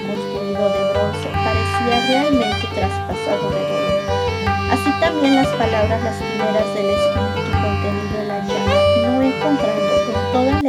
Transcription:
Already playing: G2 D3 G3 A4
0.02 G3, tabla te
0.15 B4, tabla te
0.25 tabla te
0.35 D5, tabla ke
0.45 tabla te
0.52 G2 D5, tabla na
0.75 tabla ke
0.95 B4, tabla na, tabla ge
1.04 D3
1.13 A4, tabla te
1.32 D3 G4, tabla na, tabla ge
1.54 tabla ge
1.74 tabla na
1.85 G3
1.91 G5, tabla ke
2.12 F#5, tabla te
2.23 D5, tabla te
2.32 D5, tabla ke
2.37 G3
2.42 F#5, tabla te
2.51 G5, tabla na, tabla ge
2.61 G4
2.72 A4, tabla te
2.82 G4, tabla ge
2.88 G2, tabla na
3.11 A4, tabla ke
3.30 B4, tabla te
3.40 D3, tabla te
3.50 D5, tabla ke
3.59 tabla te
3.70 D5, tabla te
3.80 tabla te
3.89 G3, tabla ke
3.98 tabla te
4.08 B4, tabla na, tabla ge
4.27 A4, tabla ge
4.41 G3
4.47 G4, tabla na, tabla ge
4.67 tabla ge
4.86 G2, tabla na
5.05 B4, tabla ke
5.24 G5, tabla te
5.33 F#5, tabla te
5.40 D3 D5, tabla ke
5.53 B4, tabla te
5.63 A4, tabla na, tabla ge
5.72 G4
5.82 A4, tabla ge
5.90 G3 B4
6.01 tabla na
6.21 A4, tabla ke
6.39 G3 B4, tabla na
6.59 D5, tabla ke
6.77 D5, tabla te
6.87 G2, tabla te
6.96 tabla ke
7.06 tabla te
7.11 D5, tabla na, tabla ge
7.17 B4
7.34 D3 A4, tabla te
7.53 G4, tabla na, tabla ge
7.73 tabla ge
7.87 G3
7.92 tabla te
8.01 tabla te
8.11 tabla ke
8.20 tabla te
8.30 tabla na
8.37 G3
8.48 A4 B4, tabla ke
8.53 B4 D5
8.67 tabla na, tabla ge
8.85 G2, tabla ge
9.04 tabla na
9.22 A4, tabla ke
9.35 D3
9.41 B4, tabla na
9.59 D5, tabla ke
9.77 D5, tabla te
9.83 G3
9.87 tabla te
9.96 tabla ke
10.06 tabla te
10.14 B4, tabla na, tabla ge
10.32 G3 A4, tabla te
10.51 G4, tabla na, tabla ge

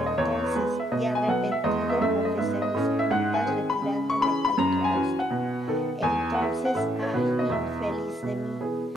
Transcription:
0.06 D#5
0.18 E2 C#5
0.44 B4
0.55 G#3 B3 G#4 B4
0.80 E5
0.92 B2 D#5
1.15 G#5
1.28 F#3 B3 A4 F#5
1.52 E5
1.64 E2 G#3 D#5
1.89 E5
2.01 F#2 A3 E5
2.25 D#5
2.37 G#2 B3 E5
2.62 D#5
2.74 A2 C#4
2.99 E5
3.10 G#2 F#5
3.34 G#5
3.46 D#3 C4 G#4
3.70 B5
3.82 C#3
4.10 C#6
4.21 E3 C#4 G#4 B5
4.45 B5
4.58 F#2 A#5
4.84 G#5
4.94 E3 C#4 F#4
5.19 F#5
5.31 B2
5.68 D#3 B3 A4
6.02 E2 G#5
6.34 F#5
6.40 E3 B3 G#4 E5
6.65 F#5
6.75 A2 E3 C#4 A4 E5
7.02 C#5
7.14 B2 D#3 B3 F#4 B4
7.39 D#5
7.50 E2 E5
7.88 E3 B3 G#4
8.23 B2
8.61 E3 B3 G#4

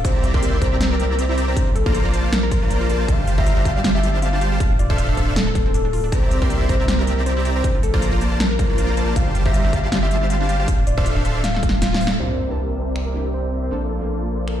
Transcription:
0.05 C2 C4 G4 C5 D5 E5 A#5, kick, closed hi-hat
0.15 E4
0.24 G4, closed hi-hat
0.34 C4 G4 A#4 D5 E5 C6, kick
0.43 G4, closed hi-hat
0.53 E4
0.62 C4 G4 A#4 C5 D5 E5 A#5, kick, closed hi-hat
0.72 E5
0.81 G4, snare, closed hi-hat
0.91 A#4
1.00 G4, closed hi-hat
1.10 E4
1.19 C4 C5, closed hi-hat
1.29 E4
1.38 C4 G4 D5 E5 A#5, closed hi-hat
1.48 C4 G4 A#4 C5 D5 E5 A#5
1.57 A#1 D4, kick, closed hi-hat
1.67 F4
1.75 A4, closed hi-hat
1.86 A#3 F4 A#4 C5 D5 A#5, kick
1.95 A4, closed hi-hat
2.05 F4
2.13 A#3 F4 A#4 C5 D5 A5, closed hi-hat
2.24 F5
2.32 A4 A#4, snare, closed hi-hat
2.43 A#4
2.51 A#3 F4 A4 C5 D5 A#5, kick, closed hi-hat
2.62 A#3 F4 C5 D5 A#5
2.70 D4, closed hi-hat
2.81 F4
2.89 A#3 F4 A4 C5 D5 A5, closed hi-hat
3.00 A#4
3.08 G1 G3 C4 G4 C5 F5 A5, kick, closed hi-hat
3.19 D4
3.27 F4, closed hi-hat
3.38 G3 G4 C5 E5 F5 A#5, kick
3.46 F4, closed hi-hat
3.57 D4
3.65 G3 G4 C5 F5 A5, kick, closed hi-hat
3.76 D5
3.84 F4, snare, closed hi-hat
3.95 G4 E5
4.03 F4, closed hi-hat
4.14 D4
4.22 C4 F5, closed hi-hat
4.33 D4
4.41 G3 F4 G4 C5 F5 A5, closed hi-hat
4.52 G3 G4 C5 F5 A5
4.60 D1 C4, kick, closed hi-hat
4.71 D4
4.79 F4 D5, closed hi-hat
4.90 D4 A4 C5 E5 F5, kick
4.98 F4, closed hi-hat
5.09 D4
5.17 D4 A4 C5 E5 F5, kick, closed hi-hat
5.28 D5
5.36 F4 A4, snare, closed hi-hat
5.47 A4
5.55 C5, kick, closed hi-hat
5.66 C4
5.74 D4, closed hi-hat
5.85 D4
5.93 F4, open hi-hat
6.04 D4
6.12 C2 C4 G4 C5 D5 E5 A#5, kick, closed hi-hat
6.23 E4
6.31 G4, closed hi-hat
6.42 C4 G4 A#4 D5 E5 C6, kick
6.50 G4, closed hi-hat
6.61 E4
6.69 C4 G4 A#4 C5 D5 E5 A#5, kick, closed hi-hat
6.80 E5
6.88 G4, snare, closed hi-hat
6.99 A#4
7.07 G4, closed hi-hat
7.18 E4
7.26 C4 C5, closed hi-hat
7.37 E4
7.45 C4 G4 D5 E5 A#5, closed hi-hat
7.56 C4 G4 A#4 C5 D5 E5 A#5
7.64 A#1 D4, kick, closed hi-hat
7.75 F4
7.83 A4, closed hi-hat
7.94 A#3 F4 A#4 C5 D5 A#5, kick
8.02 A4, closed hi-hat
8.13 F4
8.21 A#3 F4 A#4 C5 D5 A5, closed hi-hat
8.32 F5
8.40 A4 A#4, snare, closed hi-hat
8.51 A#4
8.59 A#3 F4 A4 C5 D5 A#5, kick, closed hi-hat
8.70 A#3 F4 C5 D5 A#5
8.78 D4, closed hi-hat
8.89 F4
8.97 A#3 F4 A4 C5 D5 A5, closed hi-hat
9.08 A#4
9.16 G1 G3 C4 G4 C5 F5 A5, kick, closed hi-hat
9.27 D4
9.35 F4, closed hi-hat
9.46 G3 G4 C5 E5 F5 A#5, kick
9.54 F4, closed hi-hat
9.64 D4
9.73 G3 G4 C5 F5 A5, kick, closed hi-hat
9.84 D5
9.92 F4, snare, closed hi-hat
10.03 G4 E5
10.11 F4, closed hi-hat
10.22 D4
10.30 C4 F5, closed hi-hat
10.40 D4
10.49 G3 F4 G4 C5 F5 A5, closed hi-hat
10.59 G3 G4 C5 F5 A5
10.68 D1 C4, kick, closed hi-hat
10.78 D4
10.87 F4 D5, closed hi-hat
10.97 D4 A4 C5 E5 F5, kick
11.06 F4, closed hi-hat
11.16 D4
11.25 D4 A4 C5 E5 F5, closed hi-hat
11.35 D5
11.44 F4 F5, snare, closed hi-hat
11.54 A4, snare
11.63 A4, kick, closed hi-hat
11.69 snare
11.73 D4
11.82 F4, snare, closed hi-hat
11.92 F4, snare
12.01 C5, open hi-hat
12.07 snare
12.11 A4
12.19 C2 A#3 C4 D4 E4 G4 A#4 C5 D5 E5, sub drop
12.47 A#3 D4 E4 A#4 A5
12.77 C5
12.96 finger snap
13.06 A#4
13.13 A#3 D4 E4
13.17 G4
13.34 C5
13.63 C5
13.71 A#1 A#3 C4 D4 F4 A4 C5 D5
13.91 A4
13.99 A#3 C4 D4 F4
14.48 A#4, finger snap

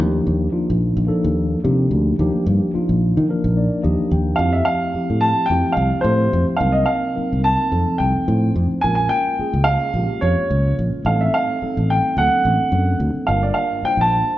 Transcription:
Already playing: F3 A#3 D4 D#4
0.00 D#2 G4
0.27 D#2
0.52 F3 A#3 D4 D#4 F4
0.70 A#1
0.97 A#1
1.07 F3 A#3 D4 D#4 A4, muted fingered electric bass stroke
1.24 D#2
1.63 C3 F3 A#3 D4 D#4 G4
1.91 D2
2.19 D#2 F3 A#3 D4 D#4 G4
2.46 G2
2.73 F3 A#3 D4 D#4 F4, muted fingered electric bass stroke
2.89 A#1
3.17 D#3
3.29 F3 A#3 D4 D#4 A#4
3.44 A#1
3.57 D5
3.82 D#2 F3 A#3 D4 D#4 G4 D#5
4.11 D#2 G5
4.36 F2 F3 A3 C4 E4 G4 F5
4.53 E5
4.65 F5
4.93 F3 A3 C4 E4 G4, muted fingered electric bass stroke
5.10 A2
5.21 A5
5.46 F3 A3 C4 G5
5.50 F2 E4 G4
5.72 F5
5.77 C2
5.92 muted fingered electric bass stroke
6.01 A2 F3 A3 C4 C5
6.05 E4 G4
6.33 F2
6.49 muted fingered electric bass stroke
6.57 C2 F#3 A#3 C4 D#4 F5
6.61 A#4
6.72 D#5
6.86 F5
7.15 F#3 A#3 C4 D#4 A#4, muted fingered electric bass stroke
7.33 C2
7.44 A5
7.71 F2 F3 A3 C4 D#4 A4
7.98 C2 G5
8.16 muted fingered electric bass stroke
8.26 A2 F3 A3 C4 D#4 C5
8.56 F2
8.71 muted fingered electric bass stroke
8.81 A#1 G#3 A#3 C#4 F4 A#4 G#5
8.95 G#5
9.09 G5
9.38 G#3 A#3 C#4 F4 G#4, muted fingered electric bass stroke
9.54 C#2
9.64 F5
9.94 A#1 G#3 A#3 C#4 F4 G4
10.21 F2 C#5
10.38 muted fingered electric bass stroke
10.49 C#2 G#3 A#3 C#4 F4 C#5
10.79 A#1
10.94 muted fingered electric bass stroke
11.05 A1 G3 A3 C4 D#4 A4 F5
11.21 E5
11.34 F5
11.62 G3 A3 C4 D#4 A4, muted fingered electric bass stroke
11.77 A1
11.90 G5
12.17 D2 F#3 A#3 C4 D4 A4 F#5
12.45 A1
12.60 muted fingered electric bass stroke
12.72 F#2 F#3 A#3 C4 D4 A4
13.00 D2
13.14 muted fingered electric bass stroke
13.27 G1 G3 A#3 D4 F4 A#4 F5
13.43 D5
13.54 F5
13.82 G3 A#3 D4 F4 C5 G5, muted fingered electric bass stroke
13.97 A#1 A5

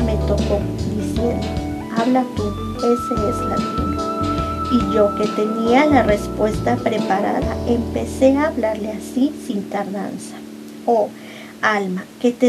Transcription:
Already playing: F#4
0.00 D2 F#3 A3 D4 E4 G4, kick
0.21 B3, closed hi-hat
0.37 snare, closed hi-hat
0.60 A1 D4
0.78 F#1, muted clean electric guitar stroke, closed hi-hat
1.00 D4
1.16 E1 A3 D4 E4 F#4, kick, closed hi-hat
1.21 G4 F#5
1.41 snare
1.57 D4, kick, closed hi-hat
1.79 B5, muted fingered electric bass stroke
1.96 snare, closed hi-hat
2.19 B3
2.36 F#1 D6, muted clean electric guitar stroke, closed hi-hat
2.58 A3
2.75 B3 E6, closed hi-hat
2.98 muted fingered electric bass stroke
3.15 F#1 A3 D4 E4 F#4 A4, muted clean electric guitar stroke, kick, closed hi-hat
3.39 B3
3.56 muted fingered electric bass stroke, snare, closed hi-hat
3.78 E1 D4, kick
3.96 G3 A3 D4 E4 G4, muted clean electric guitar stroke, closed hi-hat
4.21 F#1 D4, snare
4.38 E1 E4, kick, closed hi-hat
4.64 snare
4.79 F#3 A3 D4 E4 G4, kick, closed hi-hat
5.23 snare, closed hi-hat
5.47 B3
5.64 F#3 A3 D4 E4 F4, muted clean electric guitar stroke, muted fingered electric bass stroke, closed hi-hat
5.73 F#4
5.89 F#1 A3
6.08 B1 B3, kick, closed hi-hat
6.53 A1, muted clean electric guitar stroke, kick, closed hi-hat
6.78 B3, closed hi-hat
6.96 F#3 A3 D4 E4 A4, snare, closed hi-hat
7.22 D4
7.37 A3 F#4
7.42 E1 D4 E4, kick, ride
7.48 G4

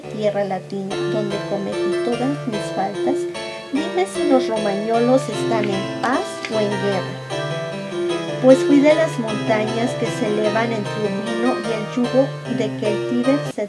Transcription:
0.04 D2
0.91 D3 F4 A4
1.31 E3 A4 C5
1.72 F3 A4 D5
1.92 C5 E5
2.12 D3 D5 F5
2.53 E3 A4 C5
2.94 F3
3.35 A3 A4 C#5
3.75 G3 A#4 D5
4.15 F3 C#5 E5
4.56 E3 A4 C#5
4.94 D3 A4 D5
5.32 C3 F4 A4
5.72 A2 C4 E4
6.13 E4 G4
6.52 C3 E4 A4
6.71 G4 A#4
6.92 A4 C5
7.30 D3 E4 G4
7.50 E3
7.72 G3
7.91 F3
8.09 E3 E4 G#4
8.28 D3
8.50 F3 F4 A4
8.70 E3
8.90 D3 G#4 B4
9.28 C3 E4 G#4
9.47 B2
9.67 C3 E4 A4
9.87 D3
10.05 E3 C4 E4
10.25 F3
10.44 C3 D#4 A4
10.85 D#3 A4 C5
11.04 G3
11.26 F3 A#4 D5
11.45 C5 D#5
11.64 D#3 D5 F5
12.04 D3 A4 C5
12.45 C3
12.85 A#2 A#4 D5
13.24 D3 C5 D#5
13.45 C3

